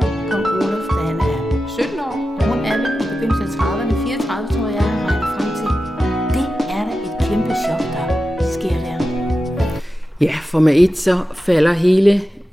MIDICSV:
0, 0, Header, 1, 5, 480
1, 0, Start_track
1, 0, Tempo, 598802
1, 12, Time_signature, 4, 2, 24, 8
1, 7860, End_track
2, 0, Start_track
2, 0, Title_t, "Upright piano"
2, 0, Program_c, 0, 0
2, 250, Note_on_c, 0, 90, 89
2, 290, Note_off_c, 0, 90, 0
2, 363, Note_on_c, 0, 88, 119
2, 701, Note_off_c, 0, 88, 0
2, 718, Note_on_c, 0, 85, 86
2, 773, Note_off_c, 0, 85, 0
2, 962, Note_on_c, 0, 83, 73
2, 1414, Note_off_c, 0, 83, 0
2, 2168, Note_on_c, 0, 92, 94
2, 2208, Note_off_c, 0, 92, 0
2, 2284, Note_on_c, 0, 91, 121
2, 2642, Note_on_c, 0, 87, 89
2, 2658, Note_off_c, 0, 91, 0
2, 2880, Note_on_c, 0, 85, 79
2, 2894, Note_off_c, 0, 87, 0
2, 3333, Note_off_c, 0, 85, 0
2, 4074, Note_on_c, 0, 90, 110
2, 4185, Note_on_c, 0, 88, 104
2, 4193, Note_off_c, 0, 90, 0
2, 4531, Note_off_c, 0, 88, 0
2, 4537, Note_on_c, 0, 87, 88
2, 5241, Note_off_c, 0, 87, 0
2, 6013, Note_on_c, 0, 78, 91
2, 6124, Note_on_c, 0, 76, 86
2, 6135, Note_off_c, 0, 78, 0
2, 6480, Note_on_c, 0, 73, 75
2, 6498, Note_off_c, 0, 76, 0
2, 6715, Note_on_c, 0, 71, 69
2, 6733, Note_off_c, 0, 73, 0
2, 7171, Note_off_c, 0, 71, 0
2, 7860, End_track
3, 0, Start_track
3, 0, Title_t, "Grand piano"
3, 0, Program_c, 1, 0
3, 0, Control_c, 1, 64, 127
3, 0, Note_on_c, 1, 64, 74
3, 9, Note_on_c, 1, 69, 68
3, 23, Control_c, 1, 64, 0
3, 23, Note_on_c, 1, 73, 91
3, 145, Control_c, 1, 64, 127
3, 1889, Note_off_c, 1, 64, 0
3, 1897, Note_off_c, 1, 69, 0
3, 1904, Note_off_c, 1, 73, 0
3, 1912, Note_on_c, 1, 61, 78
3, 1920, Note_on_c, 1, 63, 66
3, 1927, Note_on_c, 1, 67, 71
3, 1937, Note_on_c, 1, 70, 67
3, 1943, Control_c, 1, 64, 0
3, 1945, Note_on_c, 1, 75, 90
3, 2075, Control_c, 1, 64, 127
3, 3808, Note_off_c, 1, 61, 0
3, 3812, Note_off_c, 1, 63, 0
3, 3816, Note_off_c, 1, 67, 0
3, 3821, Note_off_c, 1, 70, 0
3, 3825, Note_off_c, 1, 75, 0
3, 3831, Note_on_c, 1, 63, 79
3, 3848, Note_on_c, 1, 68, 71
3, 3860, Control_c, 1, 64, 0
3, 3865, Note_on_c, 1, 71, 80
3, 3996, Control_c, 1, 64, 127
3, 4778, Note_off_c, 1, 63, 0
3, 4789, Note_off_c, 1, 68, 0
3, 4790, Note_on_c, 1, 63, 74
3, 4798, Note_off_c, 1, 71, 0
3, 4806, Note_on_c, 1, 66, 68
3, 4819, Control_c, 1, 64, 0
3, 4822, Note_on_c, 1, 71, 78
3, 4949, Control_c, 1, 64, 127
3, 5740, Note_off_c, 1, 63, 0
3, 5749, Note_off_c, 1, 66, 0
3, 5757, Note_off_c, 1, 71, 0
3, 5757, Note_on_c, 1, 59, 69
3, 5768, Note_on_c, 1, 64, 58
3, 5777, Note_on_c, 1, 66, 67
3, 5782, Control_c, 1, 64, 0
3, 5789, Note_on_c, 1, 76, 75
3, 5917, Control_c, 1, 64, 127
3, 7653, Note_off_c, 1, 59, 0
3, 7659, Note_off_c, 1, 64, 0
3, 7663, Note_off_c, 1, 66, 0
3, 7669, Note_off_c, 1, 76, 0
3, 7672, Note_on_c, 1, 61, 79
3, 7684, Note_on_c, 1, 64, 66
3, 7693, Note_on_c, 1, 69, 66
3, 7701, Control_c, 1, 64, 0
3, 7704, Note_on_c, 1, 76, 73
3, 7820, Control_c, 1, 64, 127
3, 7860, Note_off_c, 1, 61, 0
3, 7860, Note_off_c, 1, 64, 0
3, 7860, Note_off_c, 1, 69, 0
3, 7860, Note_off_c, 1, 76, 0
3, 7860, End_track
4, 0, Start_track
4, 0, Title_t, "Steel-string acoustic guitar"
4, 0, Program_c, 2, 25
4, 12, Note_on_c, 2, 45, 80
4, 16, Note_on_c, 2, 52, 90
4, 20, Note_on_c, 2, 57, 92
4, 23, Note_on_c, 2, 61, 111
4, 24, Note_on_c, 2, 69, 101
4, 476, Note_off_c, 2, 52, 0
4, 482, Note_off_c, 2, 57, 0
4, 485, Note_on_c, 2, 52, 66
4, 491, Note_on_c, 2, 57, 60
4, 492, Note_off_c, 2, 45, 0
4, 494, Note_off_c, 2, 69, 0
4, 495, Note_off_c, 2, 61, 0
4, 498, Note_on_c, 2, 61, 63
4, 504, Note_on_c, 2, 69, 64
4, 962, Note_off_c, 2, 52, 0
4, 966, Note_off_c, 2, 57, 0
4, 968, Note_on_c, 2, 45, 83
4, 969, Note_off_c, 2, 69, 0
4, 972, Note_on_c, 2, 52, 79
4, 975, Note_off_c, 2, 61, 0
4, 975, Note_on_c, 2, 57, 86
4, 978, Note_on_c, 2, 61, 88
4, 979, Note_on_c, 2, 69, 88
4, 1194, Note_off_c, 2, 69, 0
4, 1204, Note_on_c, 2, 69, 51
4, 1206, Note_off_c, 2, 61, 0
4, 1210, Note_off_c, 2, 45, 0
4, 1211, Note_off_c, 2, 52, 0
4, 1213, Note_off_c, 2, 57, 0
4, 1216, Note_on_c, 2, 61, 49
4, 1223, Note_on_c, 2, 57, 48
4, 1676, Note_off_c, 2, 69, 0
4, 1685, Note_on_c, 2, 69, 67
4, 1694, Note_off_c, 2, 61, 0
4, 1697, Note_off_c, 2, 57, 0
4, 1697, Note_on_c, 2, 61, 55
4, 1707, Note_on_c, 2, 57, 50
4, 1923, Note_off_c, 2, 61, 0
4, 1924, Note_on_c, 2, 51, 107
4, 1927, Note_off_c, 2, 57, 0
4, 1928, Note_off_c, 2, 69, 0
4, 1930, Note_on_c, 2, 58, 92
4, 1933, Note_on_c, 2, 61, 102
4, 1937, Note_on_c, 2, 67, 110
4, 2156, Note_off_c, 2, 67, 0
4, 2165, Note_on_c, 2, 67, 55
4, 2166, Note_off_c, 2, 61, 0
4, 2167, Note_off_c, 2, 51, 0
4, 2170, Note_off_c, 2, 58, 0
4, 2175, Note_on_c, 2, 61, 54
4, 2182, Note_on_c, 2, 58, 47
4, 2403, Note_off_c, 2, 58, 0
4, 2408, Note_off_c, 2, 67, 0
4, 2408, Note_on_c, 2, 51, 63
4, 2409, Note_off_c, 2, 61, 0
4, 2412, Note_on_c, 2, 58, 64
4, 2419, Note_on_c, 2, 61, 64
4, 2426, Note_on_c, 2, 67, 60
4, 2886, Note_off_c, 2, 58, 0
4, 2887, Note_off_c, 2, 51, 0
4, 2890, Note_off_c, 2, 61, 0
4, 2890, Note_on_c, 2, 51, 74
4, 2894, Note_off_c, 2, 67, 0
4, 2896, Note_on_c, 2, 58, 88
4, 2899, Note_on_c, 2, 61, 88
4, 2903, Note_on_c, 2, 67, 102
4, 3123, Note_off_c, 2, 67, 0
4, 3129, Note_off_c, 2, 61, 0
4, 3130, Note_off_c, 2, 51, 0
4, 3132, Note_on_c, 2, 67, 55
4, 3133, Note_off_c, 2, 58, 0
4, 3139, Note_on_c, 2, 61, 55
4, 3149, Note_on_c, 2, 58, 47
4, 3600, Note_off_c, 2, 67, 0
4, 3609, Note_off_c, 2, 61, 0
4, 3609, Note_on_c, 2, 67, 59
4, 3616, Note_off_c, 2, 58, 0
4, 3619, Note_on_c, 2, 61, 52
4, 3626, Note_on_c, 2, 58, 57
4, 3849, Note_off_c, 2, 67, 0
4, 3850, Note_off_c, 2, 58, 0
4, 3850, Note_on_c, 2, 51, 93
4, 3853, Note_on_c, 2, 56, 98
4, 3854, Note_off_c, 2, 61, 0
4, 3857, Note_on_c, 2, 59, 91
4, 3860, Note_on_c, 2, 68, 97
4, 4074, Note_off_c, 2, 68, 0
4, 4084, Note_off_c, 2, 59, 0
4, 4084, Note_on_c, 2, 68, 59
4, 4090, Note_off_c, 2, 51, 0
4, 4091, Note_off_c, 2, 56, 0
4, 4094, Note_on_c, 2, 59, 44
4, 4101, Note_on_c, 2, 56, 47
4, 4322, Note_off_c, 2, 56, 0
4, 4325, Note_on_c, 2, 51, 61
4, 4326, Note_off_c, 2, 68, 0
4, 4328, Note_off_c, 2, 59, 0
4, 4332, Note_on_c, 2, 56, 61
4, 4338, Note_on_c, 2, 59, 67
4, 4342, Note_on_c, 2, 68, 76
4, 4806, Note_off_c, 2, 51, 0
4, 4806, Note_on_c, 2, 47, 75
4, 4810, Note_off_c, 2, 56, 0
4, 4810, Note_on_c, 2, 54, 76
4, 4813, Note_off_c, 2, 59, 0
4, 4813, Note_on_c, 2, 59, 87
4, 4816, Note_off_c, 2, 68, 0
4, 4817, Note_on_c, 2, 63, 94
4, 4819, Note_on_c, 2, 66, 88
4, 5036, Note_off_c, 2, 66, 0
4, 5046, Note_on_c, 2, 66, 53
4, 5047, Note_off_c, 2, 63, 0
4, 5048, Note_off_c, 2, 47, 0
4, 5050, Note_off_c, 2, 54, 0
4, 5051, Note_off_c, 2, 59, 0
4, 5057, Note_on_c, 2, 63, 46
4, 5063, Note_on_c, 2, 59, 46
4, 5524, Note_off_c, 2, 66, 0
4, 5527, Note_on_c, 2, 66, 55
4, 5529, Note_off_c, 2, 63, 0
4, 5539, Note_on_c, 2, 63, 56
4, 5542, Note_off_c, 2, 59, 0
4, 5545, Note_on_c, 2, 59, 48
4, 5768, Note_off_c, 2, 66, 0
4, 5770, Note_off_c, 2, 59, 0
4, 5771, Note_on_c, 2, 40, 82
4, 5772, Note_on_c, 2, 47, 84
4, 5774, Note_off_c, 2, 63, 0
4, 5775, Note_on_c, 2, 52, 83
4, 5780, Note_on_c, 2, 59, 86
4, 5783, Note_on_c, 2, 64, 90
4, 5783, Note_on_c, 2, 66, 89
4, 5997, Note_off_c, 2, 66, 0
4, 6002, Note_off_c, 2, 64, 0
4, 6007, Note_on_c, 2, 66, 57
4, 6008, Note_off_c, 2, 59, 0
4, 6010, Note_off_c, 2, 40, 0
4, 6011, Note_off_c, 2, 47, 0
4, 6012, Note_off_c, 2, 52, 0
4, 6012, Note_on_c, 2, 64, 55
4, 6017, Note_on_c, 2, 59, 47
4, 6025, Note_on_c, 2, 52, 39
4, 6248, Note_off_c, 2, 52, 0
4, 6248, Note_off_c, 2, 66, 0
4, 6249, Note_off_c, 2, 59, 0
4, 6251, Note_off_c, 2, 64, 0
4, 6252, Note_on_c, 2, 40, 72
4, 6254, Note_on_c, 2, 47, 81
4, 6257, Note_on_c, 2, 52, 75
4, 6258, Note_on_c, 2, 59, 77
4, 6261, Note_on_c, 2, 64, 83
4, 6264, Note_on_c, 2, 66, 79
4, 6479, Note_off_c, 2, 66, 0
4, 6485, Note_off_c, 2, 64, 0
4, 6489, Note_on_c, 2, 66, 53
4, 6491, Note_off_c, 2, 40, 0
4, 6491, Note_off_c, 2, 59, 0
4, 6492, Note_off_c, 2, 47, 0
4, 6494, Note_off_c, 2, 52, 0
4, 6495, Note_on_c, 2, 64, 58
4, 6501, Note_on_c, 2, 59, 50
4, 6507, Note_on_c, 2, 52, 49
4, 6717, Note_off_c, 2, 52, 0
4, 6724, Note_off_c, 2, 59, 0
4, 6727, Note_on_c, 2, 52, 56
4, 6729, Note_off_c, 2, 64, 0
4, 6730, Note_off_c, 2, 66, 0
4, 6734, Note_on_c, 2, 59, 54
4, 6738, Note_on_c, 2, 64, 63
4, 6747, Note_on_c, 2, 66, 64
4, 6954, Note_off_c, 2, 66, 0
4, 6963, Note_off_c, 2, 64, 0
4, 6964, Note_on_c, 2, 66, 53
4, 6968, Note_off_c, 2, 59, 0
4, 6969, Note_off_c, 2, 52, 0
4, 6973, Note_on_c, 2, 64, 44
4, 6977, Note_on_c, 2, 59, 47
4, 6983, Note_on_c, 2, 52, 39
4, 7203, Note_off_c, 2, 52, 0
4, 7204, Note_on_c, 2, 40, 85
4, 7205, Note_off_c, 2, 59, 0
4, 7208, Note_off_c, 2, 64, 0
4, 7208, Note_off_c, 2, 66, 0
4, 7209, Note_on_c, 2, 47, 82
4, 7213, Note_on_c, 2, 52, 81
4, 7214, Note_on_c, 2, 59, 88
4, 7217, Note_on_c, 2, 64, 80
4, 7218, Note_on_c, 2, 66, 82
4, 7685, Note_off_c, 2, 47, 0
4, 7688, Note_off_c, 2, 40, 0
4, 7688, Note_off_c, 2, 52, 0
4, 7689, Note_on_c, 2, 45, 90
4, 7691, Note_off_c, 2, 59, 0
4, 7691, Note_on_c, 2, 52, 91
4, 7694, Note_off_c, 2, 64, 0
4, 7694, Note_on_c, 2, 57, 93
4, 7695, Note_off_c, 2, 66, 0
4, 7697, Note_on_c, 2, 61, 94
4, 7702, Note_on_c, 2, 69, 105
4, 7860, Note_off_c, 2, 45, 0
4, 7860, Note_off_c, 2, 52, 0
4, 7860, Note_off_c, 2, 57, 0
4, 7860, Note_off_c, 2, 61, 0
4, 7860, Note_off_c, 2, 69, 0
4, 7860, End_track
5, 0, Start_track
5, 0, Title_t, "Drums"
5, 14, Note_on_c, 9, 36, 127
5, 14, Note_on_c, 9, 82, 92
5, 94, Note_off_c, 9, 36, 0
5, 94, Note_off_c, 9, 82, 0
5, 249, Note_on_c, 9, 82, 60
5, 330, Note_off_c, 9, 82, 0
5, 374, Note_on_c, 9, 82, 54
5, 454, Note_off_c, 9, 82, 0
5, 491, Note_on_c, 9, 38, 114
5, 493, Note_on_c, 9, 82, 73
5, 495, Note_on_c, 9, 39, 84
5, 571, Note_off_c, 9, 38, 0
5, 573, Note_off_c, 9, 82, 0
5, 575, Note_off_c, 9, 39, 0
5, 731, Note_on_c, 9, 82, 61
5, 732, Note_on_c, 9, 36, 102
5, 811, Note_off_c, 9, 82, 0
5, 812, Note_off_c, 9, 36, 0
5, 851, Note_on_c, 9, 82, 45
5, 931, Note_off_c, 9, 82, 0
5, 974, Note_on_c, 9, 36, 100
5, 977, Note_on_c, 9, 82, 58
5, 1054, Note_off_c, 9, 36, 0
5, 1057, Note_off_c, 9, 82, 0
5, 1212, Note_on_c, 9, 36, 85
5, 1213, Note_on_c, 9, 82, 48
5, 1292, Note_off_c, 9, 36, 0
5, 1294, Note_off_c, 9, 82, 0
5, 1452, Note_on_c, 9, 38, 109
5, 1457, Note_on_c, 9, 82, 91
5, 1458, Note_on_c, 9, 39, 89
5, 1532, Note_off_c, 9, 38, 0
5, 1537, Note_off_c, 9, 82, 0
5, 1538, Note_off_c, 9, 39, 0
5, 1694, Note_on_c, 9, 82, 51
5, 1774, Note_off_c, 9, 82, 0
5, 1929, Note_on_c, 9, 82, 91
5, 1930, Note_on_c, 9, 36, 125
5, 2009, Note_off_c, 9, 82, 0
5, 2010, Note_off_c, 9, 36, 0
5, 2164, Note_on_c, 9, 82, 61
5, 2245, Note_off_c, 9, 82, 0
5, 2407, Note_on_c, 9, 39, 81
5, 2409, Note_on_c, 9, 38, 101
5, 2411, Note_on_c, 9, 82, 77
5, 2487, Note_off_c, 9, 39, 0
5, 2489, Note_off_c, 9, 38, 0
5, 2491, Note_off_c, 9, 82, 0
5, 2650, Note_on_c, 9, 82, 59
5, 2651, Note_on_c, 9, 36, 110
5, 2730, Note_off_c, 9, 82, 0
5, 2731, Note_off_c, 9, 36, 0
5, 2771, Note_on_c, 9, 82, 48
5, 2851, Note_off_c, 9, 82, 0
5, 2891, Note_on_c, 9, 36, 92
5, 2892, Note_on_c, 9, 82, 63
5, 2971, Note_off_c, 9, 36, 0
5, 2973, Note_off_c, 9, 82, 0
5, 3128, Note_on_c, 9, 82, 48
5, 3129, Note_on_c, 9, 36, 81
5, 3208, Note_off_c, 9, 82, 0
5, 3209, Note_off_c, 9, 36, 0
5, 3249, Note_on_c, 9, 82, 53
5, 3329, Note_off_c, 9, 82, 0
5, 3366, Note_on_c, 9, 38, 107
5, 3371, Note_on_c, 9, 39, 88
5, 3372, Note_on_c, 9, 82, 83
5, 3446, Note_off_c, 9, 38, 0
5, 3451, Note_off_c, 9, 39, 0
5, 3452, Note_off_c, 9, 82, 0
5, 3609, Note_on_c, 9, 36, 84
5, 3609, Note_on_c, 9, 38, 36
5, 3610, Note_on_c, 9, 82, 47
5, 3689, Note_off_c, 9, 36, 0
5, 3689, Note_off_c, 9, 38, 0
5, 3690, Note_off_c, 9, 82, 0
5, 3848, Note_on_c, 9, 82, 100
5, 3849, Note_on_c, 9, 36, 127
5, 3928, Note_off_c, 9, 82, 0
5, 3929, Note_off_c, 9, 36, 0
5, 4083, Note_on_c, 9, 82, 52
5, 4090, Note_on_c, 9, 36, 98
5, 4164, Note_off_c, 9, 82, 0
5, 4170, Note_off_c, 9, 36, 0
5, 4211, Note_on_c, 9, 82, 56
5, 4291, Note_off_c, 9, 82, 0
5, 4326, Note_on_c, 9, 38, 101
5, 4328, Note_on_c, 9, 82, 72
5, 4329, Note_on_c, 9, 39, 83
5, 4406, Note_off_c, 9, 38, 0
5, 4409, Note_off_c, 9, 39, 0
5, 4409, Note_off_c, 9, 82, 0
5, 4566, Note_on_c, 9, 82, 61
5, 4569, Note_on_c, 9, 36, 90
5, 4646, Note_off_c, 9, 82, 0
5, 4649, Note_off_c, 9, 36, 0
5, 4688, Note_on_c, 9, 82, 49
5, 4768, Note_off_c, 9, 82, 0
5, 4810, Note_on_c, 9, 36, 99
5, 4810, Note_on_c, 9, 82, 61
5, 4890, Note_off_c, 9, 36, 0
5, 4890, Note_off_c, 9, 82, 0
5, 5046, Note_on_c, 9, 82, 49
5, 5049, Note_on_c, 9, 36, 86
5, 5126, Note_off_c, 9, 82, 0
5, 5129, Note_off_c, 9, 36, 0
5, 5288, Note_on_c, 9, 38, 123
5, 5293, Note_on_c, 9, 82, 77
5, 5294, Note_on_c, 9, 39, 92
5, 5368, Note_off_c, 9, 38, 0
5, 5373, Note_off_c, 9, 82, 0
5, 5374, Note_off_c, 9, 39, 0
5, 5532, Note_on_c, 9, 38, 32
5, 5533, Note_on_c, 9, 82, 50
5, 5612, Note_off_c, 9, 38, 0
5, 5614, Note_off_c, 9, 82, 0
5, 5653, Note_on_c, 9, 82, 59
5, 5733, Note_off_c, 9, 82, 0
5, 5770, Note_on_c, 9, 82, 85
5, 5772, Note_on_c, 9, 36, 116
5, 5850, Note_off_c, 9, 82, 0
5, 5852, Note_off_c, 9, 36, 0
5, 6009, Note_on_c, 9, 82, 54
5, 6089, Note_off_c, 9, 82, 0
5, 6135, Note_on_c, 9, 82, 51
5, 6215, Note_off_c, 9, 82, 0
5, 6249, Note_on_c, 9, 39, 74
5, 6252, Note_on_c, 9, 38, 108
5, 6254, Note_on_c, 9, 82, 71
5, 6330, Note_off_c, 9, 39, 0
5, 6332, Note_off_c, 9, 38, 0
5, 6334, Note_off_c, 9, 82, 0
5, 6493, Note_on_c, 9, 82, 52
5, 6494, Note_on_c, 9, 36, 86
5, 6573, Note_off_c, 9, 82, 0
5, 6574, Note_off_c, 9, 36, 0
5, 6736, Note_on_c, 9, 36, 88
5, 6739, Note_on_c, 9, 82, 57
5, 6816, Note_off_c, 9, 36, 0
5, 6819, Note_off_c, 9, 82, 0
5, 6974, Note_on_c, 9, 36, 85
5, 6974, Note_on_c, 9, 82, 44
5, 7054, Note_off_c, 9, 36, 0
5, 7054, Note_off_c, 9, 82, 0
5, 7090, Note_on_c, 9, 82, 51
5, 7171, Note_off_c, 9, 82, 0
5, 7215, Note_on_c, 9, 38, 104
5, 7217, Note_on_c, 9, 39, 74
5, 7220, Note_on_c, 9, 82, 81
5, 7295, Note_off_c, 9, 38, 0
5, 7297, Note_off_c, 9, 39, 0
5, 7300, Note_off_c, 9, 82, 0
5, 7454, Note_on_c, 9, 36, 74
5, 7459, Note_on_c, 9, 82, 40
5, 7535, Note_off_c, 9, 36, 0
5, 7540, Note_off_c, 9, 82, 0
5, 7576, Note_on_c, 9, 82, 57
5, 7656, Note_off_c, 9, 82, 0
5, 7693, Note_on_c, 9, 82, 81
5, 7695, Note_on_c, 9, 36, 113
5, 7774, Note_off_c, 9, 82, 0
5, 7775, Note_off_c, 9, 36, 0
5, 7860, End_track
0, 0, End_of_file